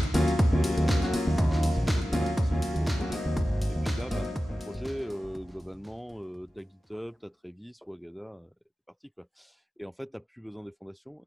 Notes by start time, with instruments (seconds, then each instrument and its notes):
0.03 closed hi-hat
0.14 fingered electric bass D#2, grand piano F#3 A#3 C#4 F4, open hi-hat, ride
0.28 closed hi-hat
0.39 muted fingered electric bass stroke, kick, closed hi-hat
0.52 fingered electric bass D#2, grand piano F#3 A#3 C#4 F4
0.64 open hi-hat, ride
0.78 fingered electric bass D#2, closed hi-hat
0.89 kick, snare, closed hi-hat
1.02 grand piano F#3 A#3 C#4 F#4, snare, closed hi-hat
1.12 grand piano F#3 A#3 C#4 F4, muted fingered electric bass stroke, open hi-hat, ride
1.27 fingered electric bass D#2
1.38 fingered electric bass D#2, kick, closed hi-hat
1.52 snare
1.63 open hi-hat, ride
1.77 fingered electric bass A#1
1.88 kick, snare, closed hi-hat
2.02 closed hi-hat
2.12 fingered electric bass D#2, grand piano F#3 A#3 C#4 F4, open hi-hat, ride
2.26 closed hi-hat
2.37 kick, closed hi-hat
2.51 fingered electric bass D#2, grand piano F#3 A#3 C#4 F4
2.62 open hi-hat, ride
2.76 fingered electric bass D#2, closed hi-hat
2.87 kick, snare, closed hi-hat
3.00 grand piano F#3 A#3 C#4 F#4, closed hi-hat
3.11 grand piano F#3 A#3 C4 D#4, muted fingered electric bass stroke, open hi-hat, ride
3.26 fingered electric bass D#2
3.37 fingered electric bass G#1, kick, closed hi-hat
3.62 open hi-hat, ride
3.75 fingered electric bass D#2
3.86 kick, snare, closed hi-hat
4.00 closed hi-hat
4.11 fingered electric bass G#1, grand piano F#3 A#3 C4 D#4, open hi-hat, ride
4.25 closed hi-hat
4.36 muted fingered electric bass stroke, kick, closed hi-hat
4.49 fingered electric bass G#1, grand piano F#3 A#3 C4 D#4
4.61 open hi-hat, ride
4.74 fingered electric bass G#1, closed hi-hat
4.85 kick, snare, closed hi-hat
4.98 grand piano F#3 A#3 C4 F4, snare, closed hi-hat
5.09 grand piano G#3 A#3 C#4 F4, muted fingered electric bass stroke, open hi-hat, ride
5.24 fingered electric bass G#1
5.35 fingered electric bass F#1, kick, closed hi-hat
5.49 snare, closed hi-hat
5.60 open hi-hat, ride
5.73 fingered electric bass C#2, closed hi-hat
5.84 kick, snare, closed hi-hat
5.98 closed hi-hat
6.09 fingered electric bass F#1, grand piano G#3 A#3 C#4 F4, open hi-hat, ride
6.23 closed hi-hat
6.34 kick, closed hi-hat
6.47 fingered electric bass F#1, grand piano G#3 A#3 C#4 F4, closed hi-hat
6.59 fingered electric bass F#2, open hi-hat, ride
6.72 closed hi-hat
6.84 kick, snare, closed hi-hat
6.97 grand piano G#3 A#3 C#4 F#4, closed hi-hat
7.08 fingered electric bass C#2, grand piano G#3 A#3 C#4 F4, open hi-hat, ride
7.22 closed hi-hat